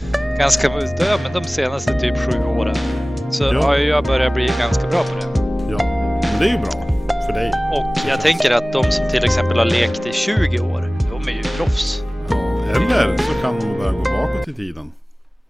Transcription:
Already playing: 808-style bass A#1, analog synth pad C3 G#3 F4, synth keys F3 A#3 C4 D#4 G#4, synth pluck G#4
0.14 clean electric guitar D#5, closed hi-hat
0.57 closed hi-hat
0.81 808-style bass F2, closed hi-hat
1.00 snare, closed hi-hat
1.43 closed hi-hat
1.86 808-style bass C2, analog synth pad C3 A#3, synth keys D3 D#3 A#3 C4 G4, clean electric guitar D#5, kick, closed hi-hat
2.29 808-style bass C2, synth keys D#3 A#3 C4 D4 A#4, kick, closed hi-hat
2.53 synth keys D#3 A#3 C4 D4 D#4
2.62 synth keys F4
2.74 snare, closed hi-hat
3.17 808-style bass C3, closed hi-hat
3.41 808-style bass C2, kick
3.61 nylon-string guitar F3 D4, synth pluck A#4, closed hi-hat
4.04 808-style bass C2, nylon-string guitar G3 D#4, synth pluck C5, synth keys D#5 G5 A#5, kick, closed hi-hat
4.28 nylon-string guitar F4, synth keys D#5 G5
4.48 nylon-string guitar A#3 G4, synth keys D5 F5 G5, snare, closed hi-hat
4.71 808-style bass C3, nylon-string guitar D4 A#4, synth keys C5 D#5 G5, kick
4.91 synth keys A#4 D5, snare, closed hi-hat, open hi-hat
5.06 closed hi-hat
5.16 synth keys C5
5.21 closed hi-hat
5.34 808-style bass F1, analog synth pad D#3 G#3 G4, synth keys F3 G#3 C4 D#4 G4, kick, closed hi-hat
5.77 808-style bass C2, synth keys F3 G#3 C4 D#4 A#4, clean electric guitar F5, kick, closed hi-hat
6.01 synth keys F3 G#3 C4 D#4 G4
6.22 snare, closed hi-hat
6.65 closed hi-hat
6.89 808-style bass F1, kick
7.09 clean electric guitar F5, closed hi-hat
7.52 clean electric guitar G5, closed hi-hat
7.76 closed hi-hat
7.95 snare, closed hi-hat
8.39 clean electric guitar D#5, closed hi-hat
8.81 808-style bass F1, synth keys F3 G#3 C4 D#4 G4, clean electric guitar D#5, kick, closed hi-hat
9.25 808-style bass F2, synth keys F3 G#3 C4 D#4 G4, clean electric guitar C5, kick, closed hi-hat
9.48 synth keys F3 G#3 C4 D#4 G4
9.69 synth pluck D5, snare, closed hi-hat
10.13 closed hi-hat
10.37 808-style bass F2, kick
10.57 closed hi-hat
11.00 808-style bass F1, kick, closed hi-hat
11.24 closed hi-hat
11.43 synth pluck C5, snare, closed hi-hat
11.67 808-style bass F1, kick
11.87 closed hi-hat
12.29 808-style bass A#1, analog synth pad C3 F4, synth keys F3 A#3 C4 D#4 G#4, clean electric guitar A#4, kick, closed hi-hat
12.73 808-style bass A#1, synth keys F3 A#3 C4 D#4 G#4, clean electric guitar C5, kick, closed hi-hat
12.96 synth keys F3 A#3 C4 D#4 G#4
13.18 clean electric guitar A#4, snare, closed hi-hat
13.61 closed hi-hat
13.84 808-style bass A#1, kick
14.05 clean electric guitar C5, closed hi-hat

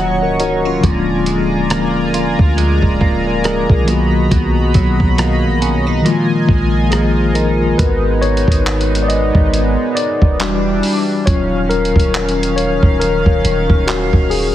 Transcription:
Already playing: 808-style bass D#1, tine electric piano D#3 F#3 A#3 F#5 A#5, clean electric guitar D#3 F#3 C#4 F4, analog synth pad F#3 C#5 D#5 C#6
0.22 808-style bass C#1, tine electric piano A#4 C#5
0.40 clean electric guitar D#4, tine electric piano F#4 A#4 C#5, closed hi-hat
0.65 tine electric piano C#4 F4, clean electric guitar F4
0.80 808-style bass D1, tine electric piano D3 F3 G#3, clean electric guitar D3, analog synth pad F4 D5 G#5 A#5, kick, closed hi-hat
0.85 tine electric piano A#3 F4
1.26 clean electric guitar G#3, closed hi-hat
1.70 clean electric guitar A#3, cross-stick, closed hi-hat
2.14 clean electric guitar F4, closed hi-hat
2.39 808-style bass D2, kick
2.57 clean electric guitar G#3, closed hi-hat
2.83 808-style bass D1, kick
3.01 clean electric guitar A#3, kick
3.26 tine electric piano A#4 D5
3.44 clean electric guitar G#3, tine electric piano A#4, cross-stick, closed hi-hat
3.70 808-style bass B1, tine electric piano F4 G#4, kick
3.84 clean electric guitar B2, tine electric piano D#3 F#3 A#3, analog synth pad F#4 D#5 B5, closed hi-hat
3.90 tine electric piano B3 F#4
4.31 808-style bass B1, clean electric guitar B2, kick, closed hi-hat
4.74 808-style bass B1, clean electric guitar F#3, kick, closed hi-hat
5.00 kick
5.18 clean electric guitar A#3, cross-stick, closed hi-hat
5.44 808-style bass A#1
5.61 clean electric guitar C#4, closed hi-hat
5.75 808-style bass B1
5.87 clean electric guitar D#4
6.02 clean electric guitar A#2, tine electric piano D#3 F3 G#3, analog synth pad F4 G#5
6.06 tine electric piano A#3 F4, closed hi-hat
6.49 808-style bass A#1, clean electric guitar G#3, kick
6.91 clean electric guitar F3, tine electric piano G#4, cross-stick, closed hi-hat
7.34 clean electric guitar D#4, tine electric piano A#4, closed hi-hat
7.78 808-style bass G#1, analog synth pad G#3 B3 D#4, tine electric piano B3 F#4 A#4 B4, kick, closed hi-hat
8.21 tine electric piano C#5, closed hi-hat
8.37 closed hi-hat
8.48 808-style bass G#1, kick, closed hi-hat
8.66 clap, closed hi-hat
8.81 closed hi-hat
8.95 closed hi-hat
9.03 tine electric piano D5
9.08 tine electric piano D#5, closed hi-hat
9.35 808-style bass G#1, kick
9.54 closed hi-hat
9.95 tine electric piano D5, closed hi-hat
10.22 808-style bass E1, kick
10.40 analog synth pad E3 G3 D4, tine electric piano G3 D4 F#4, clap, closed hi-hat
10.83 open hi-hat
11.26 808-style bass D#1, analog synth pad D#3 C#4 F5, tine electric piano F#3 C#4 F4 C#5, kick, closed hi-hat
11.69 tine electric piano A#4, closed hi-hat
11.85 closed hi-hat
11.96 808-style bass D#1, kick, closed hi-hat
12.14 clap, closed hi-hat
12.29 closed hi-hat
12.43 closed hi-hat
12.56 tine electric piano C#5, closed hi-hat
12.83 808-style bass D#1, kick
13.00 tine electric piano A#4, closed hi-hat
13.26 808-style bass D#1, kick
13.45 808-style bass D#1, closed hi-hat
13.70 808-style bass D#1, kick
13.87 tine electric piano F#4, clap, closed hi-hat
14.13 808-style bass D#1, kick
14.30 tine electric piano G#4, open hi-hat

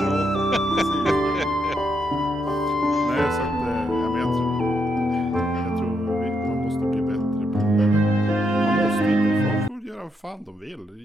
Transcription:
Already playing: felt piano C2 E4 G4 D5
0.00 felt piano G2, flute E6
0.35 felt piano G4 D5, flute D6
0.71 felt piano E4
1.04 felt piano D2, clarinet G4, oboe D5, flute C6
1.41 felt piano D4
1.76 felt piano G4 D5, flute B5
2.11 felt piano D3
2.45 felt piano G4 D5, flute C6
2.83 felt piano D4
3.17 felt piano E2, clarinet A4, oboe B4, flute A5
3.53 felt piano B3
3.89 felt piano E4 A4, flute B5
4.24 felt piano B2
4.60 felt piano E4 A4, flute G5
4.96 felt piano B3
5.32 felt piano F2, clarinet A4, oboe C5, flute G5
5.69 felt piano A3
6.07 felt piano C4 A4, flute F5
6.43 felt piano C3
6.82 felt piano C4 A4
7.17 felt piano A3
7.54 felt piano G#2, harp G#2, cello section G#2, cello G#3
7.79 felt piano C5
7.91 harp D#3, viola section C5
8.03 felt piano C4
8.28 cello section G#2, harp D#4, cello F4, felt piano C5
8.53 felt piano C4
8.65 viola section C5, harp C6
8.78 felt piano C5
9.01 cello section G#2, felt piano C4, cello D#4, harp D#4
9.25 felt piano C5
9.37 harp C3, viola section C5
9.49 felt piano C4

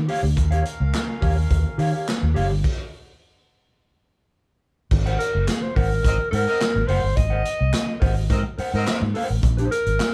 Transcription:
0.08 clean electric guitar G4 C#5 F5, open hi-hat
0.23 fingered electric bass D2, muted clean electric guitar stroke
0.36 fingered electric bass D#2, horn section C#4 A#4 F5, muted clean electric guitar stroke, kick, closed hi-hat
0.51 clean electric guitar G4 C#5 F5, closed hi-hat
0.65 muted clean electric guitar stroke, closed hi-hat
0.80 fingered electric bass C#2, muted clean electric guitar stroke
0.93 muted clean electric guitar stroke, snare, clap, closed hi-hat
1.21 fingered electric bass D#2, clean electric guitar G4 C#5 F5, kick, open hi-hat
1.36 muted clean electric guitar stroke
1.50 fingered electric bass D#2, muted clean electric guitar stroke, kick, closed hi-hat
1.64 muted clean electric guitar stroke
1.78 fingered electric bass D#3, clean electric guitar G4 C#5 F5, open hi-hat
1.93 clean electric guitar G4 C#5 F5
2.08 snare, clap, closed hi-hat
2.22 fingered electric bass D#2, muted clean electric guitar stroke
2.34 fingered electric bass F#1, clean electric guitar G4 C#5 F5, open hi-hat
2.50 fingered electric bass G1, muted clean electric guitar stroke
2.64 kick, crash
4.91 fingered electric bass G#1, muted clean electric guitar stroke, kick, crash
5.06 clean electric guitar A#4 C5 F#5, closed hi-hat
5.18 alto saxophone A#4, muted clean electric guitar stroke, closed hi-hat
5.33 fingered electric bass F#1, muted clean electric guitar stroke
5.47 alto saxophone G#4, muted clean electric guitar stroke, snare, clap, closed hi-hat
5.62 alto saxophone C5
5.75 fingered electric bass G#1, clean electric guitar A#4 C5 F#5, alto saxophone A#4, kick, open hi-hat
5.90 muted clean electric guitar stroke
6.02 fingered electric bass G#1, horn section C4 A#4 D#5, muted clean electric guitar stroke, kick, closed hi-hat
6.19 muted clean electric guitar stroke
6.31 fingered electric bass G#2, alto saxophone A#4, clean electric guitar A#4 C5 F#5, open hi-hat
6.47 horn section C4 A#4 D#5
6.60 snare, clap, closed hi-hat
6.75 fingered electric bass G#1, muted clean electric guitar stroke
6.87 fingered electric bass F#1, clean electric guitar A#4 C5 F#5, alto saxophone C5, open hi-hat
7.02 fingered electric bass G1, muted clean electric guitar stroke
7.16 fingered electric bass G#1, alto saxophone D#5, muted clean electric guitar stroke, kick, closed hi-hat
7.30 clean electric guitar A#4 C5 F#5
7.44 muted clean electric guitar stroke, closed hi-hat
7.59 fingered electric bass C2, muted clean electric guitar stroke
7.73 muted clean electric guitar stroke, snare, clap, closed hi-hat
8.00 fingered electric bass G#1, clean electric guitar A#4 C5 F#5, kick, open hi-hat
8.15 muted clean electric guitar stroke
8.28 fingered electric bass G#2, horn section C4 A#4 D#5, muted clean electric guitar stroke, kick, closed hi-hat
8.43 muted clean electric guitar stroke
8.58 clean electric guitar A#4 C5 F#5, muted fingered electric bass stroke, open hi-hat
8.72 fingered electric bass G#2, horn section C4 A#4 D#5, clean electric guitar A#4 C5 F#5
8.87 snare, clap, closed hi-hat
9.01 fingered electric bass G#2, muted clean electric guitar stroke
9.14 clean electric guitar A#4 C5 F#5, open hi-hat
9.29 fingered electric bass A1, muted clean electric guitar stroke
9.42 fingered electric bass A#1, muted clean electric guitar stroke, kick, closed hi-hat
9.57 clean electric guitar D#4 G#4 C5, closed hi-hat
9.71 alto saxophone A#4, muted clean electric guitar stroke, closed hi-hat
9.86 fingered electric bass G#1, muted clean electric guitar stroke, closed hi-hat
9.99 muted clean electric guitar stroke, snare, clap, closed hi-hat

